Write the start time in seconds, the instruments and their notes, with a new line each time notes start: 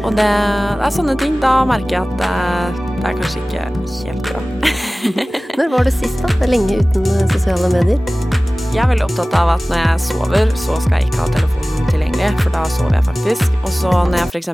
Already playing: detuned saw bass A1, tonewheel organ G3 A3 D4 E4 G4, analog synth pad E4 A4 D6
0.07 kalimba B3, high conga
0.18 kalimba A4, clap
0.33 kalimba B3, muted conga
0.44 high conga
0.58 kalimba B3, muted conga
0.70 low conga
0.85 muted conga
0.95 kalimba F#4, high conga, low conga
1.09 kalimba F#4, muted conga
1.20 kalimba A4, clap
1.46 muted conga
1.60 kalimba B3, high conga
1.71 detuned saw bass B1, tonewheel organ F#3 A3 B3 D4 F#4, analog synth pad F#4 B4 A5 D6, muted conga, high conga, low conga
1.85 kalimba B3
1.96 kalimba F#4, muted conga
2.11 kalimba B3, high conga
2.22 kalimba A4, clap
2.36 kalimba B3, muted conga
2.49 high conga
2.61 kalimba B3, muted conga
2.88 muted conga
2.98 kalimba F#4, high conga
3.12 kalimba F#4, muted conga, high conga
3.24 clap, low conga
3.49 muted conga
3.63 kalimba B3
3.75 muted conga, high conga, low conga
3.89 kalimba B3
3.99 kalimba F#4, muted conga
4.14 kalimba B3, high conga
4.25 kalimba A4, clap
4.40 kalimba B3, muted conga
4.51 high conga
4.65 kalimba B3, muted conga
5.02 kalimba F#4
5.16 kalimba F#4
5.27 kalimba A4
5.67 kalimba B3
5.78 detuned saw bass E1, analog synth pad G3 E4 F#5 D6, kick, cross-stick
5.93 kalimba B3
6.04 kalimba F#4, cross-stick, open hi-hat
6.18 kalimba B3, closed hi-hat
6.29 kalimba A4, kick, clap
6.43 kalimba B3, closed hi-hat
6.54 detuned saw bass E1, open hi-hat
6.69 kalimba B3, closed hi-hat
6.80 kick
6.94 closed hi-hat
7.05 detuned saw bass E2, kalimba F#4, mid tom, open hi-hat
7.20 kalimba F#4, closed hi-hat, mid tom
7.31 kick, clap
7.57 open hi-hat
7.70 kalimba B3, closed hi-hat, mid tom
7.82 analog synth pad A4, kick, cross-stick
7.96 kalimba B3
8.07 detuned saw bass A1, kalimba F#4, cross-stick, open hi-hat
8.21 kalimba B3, closed hi-hat
8.32 kalimba A4, kick, clap
8.47 kalimba B3, closed hi-hat
8.58 detuned saw bass A1, open hi-hat
8.72 kalimba B3, closed hi-hat, mid tom
8.83 kick
8.98 closed hi-hat
9.09 kalimba F#4, mid tom, open hi-hat
9.23 kalimba F#4, closed hi-hat
9.34 detuned saw bass B1, kick, clap
9.60 detuned saw bass E1, open hi-hat
9.74 kalimba B3, closed hi-hat
9.85 detuned saw bass B1, analog synth pad F#4 B4 A5, kick, cross-stick
9.99 kalimba B3
10.10 kalimba F#4, cross-stick, open hi-hat
10.25 kalimba B3, closed hi-hat
10.36 kalimba A4, kick, clap
10.50 kalimba B3, closed hi-hat
10.61 detuned saw bass B1, open hi-hat
10.75 kalimba B3, closed hi-hat
10.87 kick
11.01 closed hi-hat
11.12 detuned saw bass F#1, kalimba F#4, mid tom, open hi-hat
11.26 kalimba F#4, closed hi-hat, mid tom
11.37 kalimba A4, kick, clap
11.63 open hi-hat
11.77 kalimba B3, closed hi-hat, mid tom
11.88 kick, cross-stick
12.03 kalimba B3
12.14 detuned saw bass B1, kalimba F#4, cross-stick, open hi-hat
12.28 kalimba B3, closed hi-hat
12.39 kick, clap
12.53 kalimba B3, closed hi-hat
12.65 detuned saw bass B1, open hi-hat
12.79 kalimba B3, closed hi-hat, mid tom
12.90 kick
13.05 closed hi-hat
13.16 kalimba F#4, mid tom, open hi-hat
13.30 kalimba F#4, closed hi-hat
13.41 kalimba A4, kick, clap
13.66 detuned saw bass D2, open hi-hat
13.81 kalimba B3, closed hi-hat
13.92 detuned saw bass E1, tonewheel organ G3 B3 D4 E4 F#4, analog synth pad G3 E4 F#5, kick, cross-stick, muted conga, high conga, low conga, shaker
14.05 kalimba B3, darbuka tek
14.17 kalimba F#4, cross-stick, open hi-hat, muted conga, shaker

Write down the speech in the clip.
Og det, det, er sånne ting. Da merker jeg at det, eh, det er kanskje ikke helt bra. Når var det sist, da? Lenge uten eh, sosiale medier? Jeg er veldig opptatt av at når jeg sover, så skal jeg ikke ha telefonen tilgjengelig, for da sover jeg faktisk. Og så når jeg f.eks.